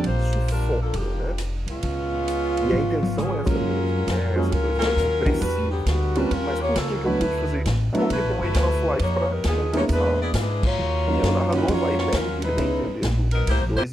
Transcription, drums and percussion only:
0.04 kick, ride
0.33 ride
0.48 hi-hat pedal, ride
0.94 kick, ride
1.38 cross-stick, hi-hat pedal, ride
1.68 ride
1.83 kick, ride
2.28 hi-hat pedal, ride
2.57 ride
2.72 high tom
3.03 high tom
3.18 hi-hat pedal, mid tom
3.47 kick, ride
4.07 kick, snare, hi-hat pedal, ride
4.52 kick, ride
4.82 snare, ride
4.97 hi-hat pedal
5.26 kick, ride
5.42 kick, ride
5.86 kick, snare, hi-hat pedal, ride
6.15 ride
6.31 kick, ride
6.76 kick, snare, hi-hat pedal, ride
7.21 kick, ride
7.66 kick, snare, hi-hat pedal, ride
7.95 ride
8.10 kick, ride
8.54 kick, snare, hi-hat pedal, ride
8.99 kick, ride
9.44 kick, snare, hi-hat pedal, ride
9.73 ride
9.89 kick, ride
10.34 kick, snare, hi-hat pedal, ride
10.63 kick, crash
11.23 kick, snare, hi-hat pedal, ride
11.52 ride
11.68 kick, ride
11.98 snare
12.12 kick, snare, hi-hat pedal, ride
12.42 ride
12.58 kick, ride
13.02 kick, snare, hi-hat pedal, ride
13.31 ride
13.47 kick, ride

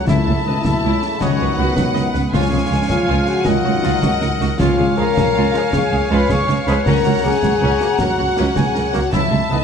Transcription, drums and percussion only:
0.08 concert bass drum, snare
0.65 concert bass drum, snare
1.02 snare
1.21 concert bass drum, snare
1.77 concert bass drum, snare
1.96 snare
2.14 snare
2.33 concert bass drum, snare
2.90 concert bass drum, snare
3.27 snare
3.45 concert bass drum, snare
3.83 snare
4.02 concert bass drum, snare
4.21 snare
4.41 snare
4.60 concert bass drum, snare, crash
5.17 concert bass drum, snare
5.54 snare
5.73 concert bass drum, snare
6.29 concert bass drum, snare
6.49 snare
6.67 snare
6.86 concert bass drum, snare
7.43 concert bass drum, snare
7.80 snare
7.99 concert bass drum, snare
8.37 snare
8.56 concert bass drum, snare
8.75 snare
8.94 snare
9.13 concert bass drum, snare

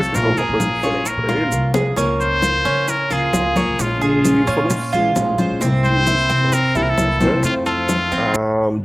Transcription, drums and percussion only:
0.15 high bongo, high conga, maracas
0.37 high bongo, high conga, maracas
0.60 high bongo, high conga, maracas
0.83 high bongo, high conga, maracas
1.06 high bongo, high conga, maracas
1.29 high bongo, high conga, maracas
1.51 high conga, maracas
1.74 low bongo, high conga, maracas
1.97 high bongo, high conga, maracas
2.20 high conga, maracas
2.42 high bongo, high conga, maracas
2.65 high conga, maracas
2.88 high bongo, high conga, maracas
3.10 high conga, maracas
3.33 high bongo, low bongo, high conga, maracas
3.56 high conga, maracas
3.79 high bongo, high conga, maracas
4.02 high bongo, high conga, maracas
4.25 high bongo, high conga, maracas
4.47 high bongo, high conga, maracas
4.70 high bongo, high conga, low conga, maracas
4.93 high conga, maracas
5.16 high bongo, low bongo, high conga, maracas
5.38 high bongo, high conga, maracas
5.61 high bongo, high conga, maracas
5.84 high conga, maracas
6.07 high bongo, high conga, maracas
6.30 high conga, maracas
6.52 high bongo, high conga, maracas
6.75 high conga, maracas
6.98 high bongo, low bongo, high conga, maracas
7.21 high conga, maracas
7.43 high bongo, high conga, maracas
7.66 high bongo, high conga, maracas
7.89 high bongo, high conga, maracas
8.11 high bongo, high conga, maracas

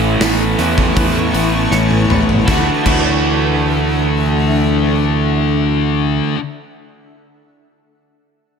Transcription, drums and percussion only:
0.21 snare, open hi-hat
0.59 snare, open hi-hat
0.78 kick
0.97 kick, open hi-hat
1.34 open hi-hat
1.72 snare
1.91 high tom
2.10 mid tom
2.29 floor tom
2.48 kick, snare
2.86 kick, crash

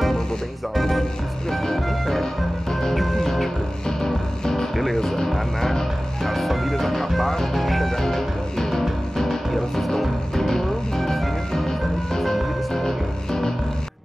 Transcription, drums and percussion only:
0.01 bombo low, high conga, high timbale, long guiro
0.75 bombo low, high conga, high timbale, long guiro
0.89 bombo low, high conga, high timbale, long guiro
1.19 bombo low, bombo rim, long guiro
1.49 bombo rim, high conga, short guiro
1.63 bombo rim, high conga, short guiro
1.78 bombo low, bombo rim, long guiro
2.07 bombo rim, high conga, short guiro
2.22 bombo rim, short guiro
2.37 bombo low, bombo rim, long guiro
2.67 bombo rim, high conga, short guiro
2.81 bombo rim, high conga, short guiro
2.96 bombo low, bombo rim, long guiro
3.25 bombo rim, high conga, short guiro
3.40 bombo rim, short guiro
3.54 bombo low, bombo rim, long guiro
3.84 bombo rim, high conga, short guiro
3.99 bombo rim, high conga, short guiro
4.13 bombo low, bombo rim, long guiro
4.43 bombo rim, high conga, short guiro
4.59 bombo rim, short guiro
4.73 bombo low, bombo rim, long guiro
5.02 bombo rim, high conga, short guiro
5.17 bombo rim, high conga, short guiro
5.32 bombo low, bombo rim, long guiro
5.61 bombo low, bombo rim, high conga, short guiro
5.75 bombo rim, short guiro
5.90 bombo low, bombo rim, high timbale, long guiro
6.21 bombo rim, high conga, high timbale, short guiro
6.34 bombo rim, high conga, high timbale, short guiro
6.50 bombo low, bombo rim, high timbale, long guiro
6.79 bombo rim, high conga, high timbale, low timbale, short guiro
6.94 bombo rim, high timbale, short guiro
7.07 bombo low, bombo rim, high timbale, long guiro
7.38 bombo rim, high conga, high timbale, short guiro
7.53 bombo rim, high conga, high timbale, short guiro
7.67 bombo low, bombo rim, high timbale, long guiro
7.97 bombo low, bombo rim, high conga, high timbale, short guiro
8.12 bombo rim, high timbale, short guiro
8.27 bombo low, bombo rim, high timbale, long guiro
8.57 bombo rim, high conga, high timbale, short guiro
8.71 bombo rim, high conga, high timbale, short guiro
8.86 bombo low, bombo rim, high timbale, long guiro
9.15 bombo rim, high conga, high timbale, low timbale, short guiro
9.30 bombo rim, high timbale, short guiro
9.45 bombo low, bombo rim, high timbale, long guiro
9.60 high timbale
9.74 bombo rim, high conga, low timbale, short guiro
9.89 bombo rim, short guiro
10.03 bombo low, bombo rim, low timbale, long guiro
10.33 bombo low, bombo rim, high conga, low timbale, short guiro
10.48 bombo rim, low timbale, short guiro
10.63 bombo low, bombo rim, long guiro
10.92 bombo rim, high conga, short guiro
11.07 bombo rim, high conga, short guiro
11.22 bombo low, bombo rim, long guiro
11.51 bombo rim, high conga, short guiro
11.67 bombo rim, short guiro
11.81 bombo low, bombo rim, long guiro
12.11 bombo rim, high conga, short guiro
12.26 bombo rim, short guiro
12.40 bombo low, bombo rim, long guiro
12.69 bombo rim, high conga, short guiro
12.84 bombo rim, short guiro
12.99 bombo low, bombo rim, long guiro
13.28 bombo rim, high conga, short guiro
13.43 bombo rim, short guiro
13.59 bombo low, bombo rim, long guiro

